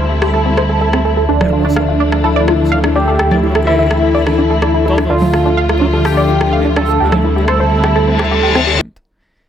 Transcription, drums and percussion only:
0.22 cross-stick medium
0.57 cross-stick medium
0.93 cross-stick soft
1.41 cross-stick medium
1.41 low conga medium
1.76 cross-stick medium
2.12 cross-stick medium
2.48 cross-stick soft
2.84 cross-stick medium
3.19 cross-stick medium
3.31 low conga medium
3.55 cross-stick soft
3.91 cross-stick medium
4.27 cross-stick medium
4.62 cross-stick medium
4.98 cross-stick medium
5.22 low conga medium
5.34 cross-stick medium
5.69 cross-stick soft
6.05 cross-stick medium
6.41 cross-stick soft
6.76 cross-stick medium
7.12 cross-stick medium
7.12 low conga medium
7.48 cross-stick soft
7.84 cross-stick soft
8.19 cross-stick soft
8.55 cross-stick soft

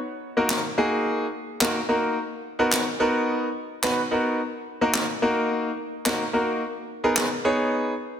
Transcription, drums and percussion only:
0.50 snare medium
0.50 clap loud
1.61 snare medium
1.61 clap loud
2.72 snare medium
2.72 clap loud
3.83 snare medium
3.83 clap loud
4.94 snare medium
4.94 clap loud
6.06 snare medium
6.06 clap loud
7.17 snare medium
7.17 clap loud

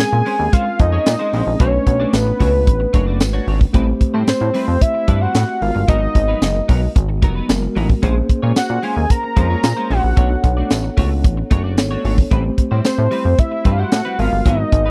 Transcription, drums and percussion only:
0.26 open hi-hat medium
0.53 kick loud
0.53 closed hi-hat loud
0.79 kick loud
0.79 closed hi-hat medium
1.06 snare loud
1.06 closed hi-hat loud
1.06 tambourine medium
1.33 open hi-hat medium
1.60 kick loud
1.60 closed hi-hat medium
1.87 kick medium
1.87 closed hi-hat medium
2.13 snare loud
2.13 closed hi-hat medium
2.13 tambourine medium
2.40 kick medium
2.40 open hi-hat medium
2.67 kick loud
2.67 closed hi-hat medium
2.94 kick loud
2.94 closed hi-hat medium
3.20 snare loud
3.20 closed hi-hat medium
3.20 tambourine medium
3.48 open hi-hat medium
3.61 kick medium
3.74 kick loud
3.74 closed hi-hat medium
4.01 kick medium
4.01 closed hi-hat medium
4.28 snare loud
4.28 closed hi-hat medium
4.28 tambourine medium
4.54 open hi-hat medium
4.81 kick loud
4.81 closed hi-hat medium
5.08 kick loud
5.08 closed hi-hat medium
5.35 snare loud
5.35 closed hi-hat medium
5.35 tambourine medium
5.62 open hi-hat medium
5.88 kick loud
5.88 closed hi-hat loud
6.15 kick medium
6.15 closed hi-hat medium
6.42 snare medium
6.42 closed hi-hat medium
6.42 tambourine medium
6.69 kick medium
6.69 open hi-hat medium
6.96 kick loud
6.96 closed hi-hat loud
7.22 kick loud
7.22 closed hi-hat medium
7.49 snare loud
7.49 closed hi-hat loud
7.49 tambourine medium
7.76 open hi-hat medium
7.89 kick medium
8.03 kick loud
8.03 closed hi-hat medium
8.29 kick medium
8.29 closed hi-hat medium
8.56 snare loud
8.56 closed hi-hat medium
8.56 tambourine medium
8.83 open hi-hat medium
9.10 kick loud
9.10 closed hi-hat loud
9.36 kick loud
9.36 closed hi-hat medium
9.63 snare loud
9.63 closed hi-hat medium
9.63 tambourine medium
9.91 open hi-hat medium
10.17 kick loud
10.17 closed hi-hat medium
10.44 kick medium
10.44 closed hi-hat medium
10.70 snare medium
10.70 closed hi-hat medium
10.70 tambourine medium
10.97 kick medium
10.97 open hi-hat medium
11.24 kick loud
11.24 closed hi-hat medium
11.51 kick loud
11.51 closed hi-hat medium
11.78 snare loud
11.78 closed hi-hat medium
11.78 tambourine loud
12.05 open hi-hat medium
12.18 kick medium
12.31 kick loud
12.31 closed hi-hat medium
12.58 kick medium
12.58 closed hi-hat medium
12.85 snare medium
12.85 closed hi-hat medium
12.85 tambourine medium
13.12 open hi-hat medium
13.39 kick loud
13.39 closed hi-hat loud
13.65 kick loud
13.65 closed hi-hat medium
13.92 snare loud
13.92 closed hi-hat loud
13.92 tambourine medium
14.19 open hi-hat medium
14.46 kick loud
14.46 closed hi-hat medium
14.72 kick medium
14.72 closed hi-hat medium

